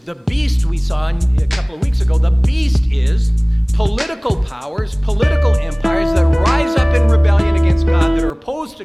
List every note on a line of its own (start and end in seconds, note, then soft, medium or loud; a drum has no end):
0.28 0.60 B1 medium
0.28 kick loud
0.28 cabasa soft
0.59 1.16 F#1 medium
0.59 cabasa medium
0.77 cabasa soft
0.90 cabasa soft
1.20 1.53 B1 medium
1.20 cabasa medium
1.38 kick medium
1.38 cabasa soft
1.51 1.65 F#1 loud
1.51 clap medium
1.51 cabasa soft
1.82 3.07 B1 loud
1.82 kick medium
1.82 cabasa medium
2.00 cabasa soft
2.14 cabasa soft
2.44 kick medium
2.44 cabasa medium
2.62 cabasa soft
2.75 kick loud
2.75 cabasa soft
3.06 3.63 A1 medium
3.06 cabasa medium
3.24 cabasa soft
3.37 cabasa soft
3.68 3.93 A1 medium
3.68 cabasa medium
3.85 kick medium
3.85 cabasa soft
3.99 clap medium
3.99 cabasa soft
4.30 4.44 A1 loud
4.30 kick loud
4.30 cabasa medium
4.48 cabasa soft
4.61 cabasa soft
4.78 kick medium
4.92 5.17 G1 medium
4.92 cabasa medium
5.10 cabasa soft
5.22 5.55 D2 medium
5.22 6.33 D5 medium
5.22 kick loud
5.22 cabasa soft
5.53 6.11 D1 medium
5.53 cabasa medium
5.71 cabasa soft
5.84 6.46 E4 medium
5.84 cabasa soft
6.15 6.48 D2 medium
6.15 cabasa medium
6.33 7.56 B4 medium
6.33 kick medium
6.33 cabasa soft
6.46 6.60 A1 loud
6.46 7.39 E4 medium
6.46 clap medium
6.46 cabasa soft
6.77 8.02 D2 loud
6.77 7.88 D5 medium
6.77 kick loud
6.77 cabasa medium
6.95 cabasa soft
7.09 cabasa soft
7.39 8.00 E4 loud
7.39 kick loud
7.39 cabasa medium
7.57 cabasa soft
7.70 kick loud
7.70 cabasa soft
7.87 8.30 B4 medium
8.01 8.30 E1 medium
8.01 8.30 E4 medium
8.01 cabasa medium
8.19 cabasa soft